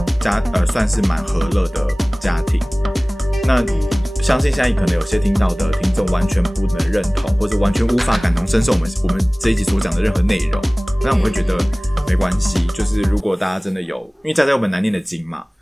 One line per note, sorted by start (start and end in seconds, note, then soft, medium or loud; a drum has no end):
0.00 13.20 G4 medium
0.00 13.20 D5 medium
0.00 8.07 A#5 medium
0.08 kick loud
0.08 snare medium
0.08 cabasa medium
0.21 0.26 D3 medium
0.21 percussion blips medium
0.21 cabasa soft
0.21 percussion blips medium
0.32 0.49 F1 medium
0.32 open hi-hat medium
0.45 0.50 A#3 medium
0.45 cabasa soft
0.56 0.59 G3 medium
0.56 kick loud
0.56 cabasa medium
0.69 open hi-hat soft
0.69 percussion blips medium
0.69 cabasa soft
0.69 percussion blips medium
0.80 0.97 G1 loud
0.80 open hi-hat medium
0.93 0.98 D3 medium
1.04 kick loud
1.04 snare medium
1.04 cabasa medium
1.04 percussion blips soft
1.17 1.19 G3 medium
1.17 open hi-hat soft
1.17 cabasa soft
1.28 1.45 G1 medium
1.28 open hi-hat loud
1.41 1.44 G3 medium
1.41 cabasa soft
1.41 percussion blips medium
1.52 kick loud
1.52 cabasa medium
1.65 cabasa soft
1.76 1.93 G1 medium
1.76 1.81 D3 medium
1.76 open hi-hat medium
1.76 percussion blips soft
1.89 cabasa soft
1.89 claves medium
2.00 2.02 G3 medium
2.00 kick loud
2.00 snare medium
2.00 cabasa medium
2.13 percussion blips medium
2.13 cabasa soft
2.13 percussion blips medium
2.24 2.41 G1 medium
2.24 2.27 G3 medium
2.24 open hi-hat loud
2.37 cabasa soft
2.48 kick loud
2.48 cabasa medium
2.48 percussion blips soft
2.61 2.66 D3 medium
2.61 open hi-hat soft
2.61 percussion blips medium
2.61 cabasa soft
2.72 2.89 G1 loud
2.72 open hi-hat medium
2.85 2.87 G3 medium
2.85 percussion blips medium
2.96 kick loud
2.96 snare medium
2.96 cabasa medium
3.09 3.12 G3 medium
3.09 open hi-hat soft
3.09 cabasa soft
3.20 3.37 G1 medium
3.20 open hi-hat medium
3.20 percussion blips soft
3.33 4.00 G4 medium
3.33 cabasa soft
3.44 3.49 D3 medium
3.44 kick loud
3.44 cabasa medium
3.57 cabasa soft
3.57 percussion blips medium
3.68 3.85 G1 medium
3.68 3.70 G3 medium
3.68 open hi-hat medium
3.68 claves medium
3.81 cabasa soft
3.92 3.95 G3 medium
3.92 kick loud
3.92 snare loud
3.92 cabasa medium
3.92 percussion blips soft
4.05 percussion blips medium
4.05 cabasa soft
4.16 4.33 G1 medium
4.16 open hi-hat medium
4.29 4.34 D3 medium
4.29 cabasa soft
4.29 percussion blips medium
4.40 kick loud
4.40 cabasa medium
4.53 4.55 G3 medium
4.53 open hi-hat soft
4.53 percussion blips medium
4.53 cabasa soft
4.64 4.81 G1 loud
4.64 open hi-hat medium
4.64 percussion blips soft
4.77 4.80 G3 medium
4.88 kick loud
4.88 snare medium
4.88 cabasa medium
5.01 open hi-hat soft
5.01 cabasa soft
5.01 percussion blips medium
5.12 5.29 G1 medium
5.12 5.17 D3 medium
5.12 open hi-hat medium
5.25 cabasa soft
5.36 5.38 G3 medium
5.36 kick loud
5.36 cabasa medium
5.36 percussion blips soft
5.49 cabasa soft
5.60 5.77 G1 medium
5.60 5.63 G3 medium
5.60 open hi-hat medium
5.73 cabasa soft
5.73 claves medium
5.73 percussion blips medium
5.84 kick loud
5.84 snare loud
5.84 cabasa medium
5.97 6.02 D3 medium
5.97 percussion blips medium
5.97 cabasa soft
6.08 6.25 G1 loud
6.08 open hi-hat medium
6.08 percussion blips soft
6.21 6.23 G3 medium
6.21 cabasa soft
6.32 kick loud
6.32 cabasa medium
6.45 6.48 G3 medium
6.45 open hi-hat soft
6.45 percussion blips loud
6.45 cabasa soft
6.45 percussion blips medium
6.56 6.73 G1 loud
6.56 open hi-hat medium
6.69 cabasa soft
6.80 6.85 D3 medium
6.80 kick loud
6.80 snare medium
6.80 cabasa medium
6.80 percussion blips soft
6.93 open hi-hat soft
6.93 cabasa soft
7.04 7.21 G1 medium
7.04 7.06 G3 medium
7.04 open hi-hat medium
7.17 snare medium
7.17 cabasa soft
7.17 percussion blips medium
7.28 7.31 G3 medium
7.28 kick loud
7.28 cabasa medium
7.41 cabasa soft
7.52 7.69 G1 medium
7.52 open hi-hat medium
7.52 claves medium
7.52 percussion blips soft
7.65 7.68 F3 medium
7.65 cabasa soft
7.76 kick loud
7.76 snare loud
7.76 cabasa medium
7.76 claves medium
7.89 7.91 G4 loud
7.89 13.20 C6 medium
7.89 percussion blips medium
7.89 cabasa soft
7.89 percussion blips medium
8.00 8.17 F1 medium
8.00 clap medium
8.00 open hi-hat medium
8.13 8.15 F3 medium
8.13 clap loud
8.13 cabasa soft
8.24 8.27 G3 medium
8.24 kick loud
8.24 cabasa medium
8.37 open hi-hat soft
8.37 percussion blips loud
8.37 cabasa soft
8.37 percussion blips medium
8.48 8.65 G1 loud
8.48 open hi-hat medium
8.61 8.66 D3 medium
8.72 kick loud
8.72 snare loud
8.72 cabasa medium
8.72 percussion blips soft
8.85 8.88 G3 medium
8.85 open hi-hat soft
8.85 cabasa soft
8.96 9.13 G1 medium
8.96 open hi-hat medium
9.09 9.12 G3 medium
9.09 cabasa soft
9.09 percussion blips medium
9.20 kick loud
9.20 cabasa medium
9.33 cabasa soft
9.44 9.61 G1 medium
9.44 9.49 D3 medium
9.44 open hi-hat medium
9.44 percussion blips soft
9.57 cabasa soft
9.57 claves medium
9.68 9.71 G3 medium
9.68 kick loud
9.68 snare loud
9.68 cabasa medium
9.81 percussion blips medium
9.81 cabasa soft
9.81 percussion blips medium
9.92 10.09 G1 medium
9.92 9.95 G3 medium
9.92 open hi-hat loud
10.05 cabasa soft
10.16 kick loud
10.16 cabasa medium
10.16 percussion blips soft
10.29 10.34 D3 medium
10.29 open hi-hat soft
10.29 percussion blips loud
10.29 cabasa soft
10.40 10.57 G1 loud
10.40 open hi-hat loud
10.53 10.56 G3 medium
10.53 percussion blips medium
10.64 kick loud
10.64 snare medium
10.64 cabasa medium
10.77 10.80 G3 medium
10.77 open hi-hat soft
10.77 cabasa soft
10.88 11.05 G1 medium
10.88 open hi-hat loud
10.88 percussion blips soft
11.01 11.68 G4 medium
11.01 cabasa soft
11.12 11.17 D3 medium
11.12 kick loud
11.12 cabasa medium
11.25 cabasa soft
11.25 percussion blips medium
11.36 11.53 G1 medium
11.36 11.40 G3 medium
11.36 open hi-hat medium
11.36 claves medium
11.49 cabasa soft
11.60 11.64 G3 medium
11.60 kick loud
11.60 snare loud
11.60 cabasa medium
11.60 percussion blips soft
11.73 percussion blips medium
11.73 cabasa soft
11.84 12.01 G1 medium
11.84 open hi-hat medium
11.97 12.02 D3 medium
11.97 cabasa soft
11.97 percussion blips medium
12.08 kick loud
12.08 cabasa medium
12.21 12.24 G3 medium
12.21 open hi-hat soft
12.21 percussion blips medium
12.21 cabasa soft
12.32 12.49 G1 loud
12.32 open hi-hat loud
12.32 percussion blips soft
12.45 12.48 G3 medium
12.56 kick loud
12.56 snare loud
12.56 cabasa medium
12.69 open hi-hat soft
12.69 cabasa soft
12.69 percussion blips medium
12.80 12.97 G1 medium
12.80 12.85 D3 medium
12.80 open hi-hat loud
12.93 cabasa soft
13.04 13.07 G3 medium
13.04 kick loud
13.04 cabasa medium
13.04 percussion blips soft
13.17 cabasa soft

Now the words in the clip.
家呃算是蛮和乐的家庭。那嗯，相信现在可能有些听到的听众完全不能认同，或者完全无法感同身受我们我们这一集所讲的任何内容，那我会觉得没关系。就是如果大家真的有，因为家家有本难念的经嘛，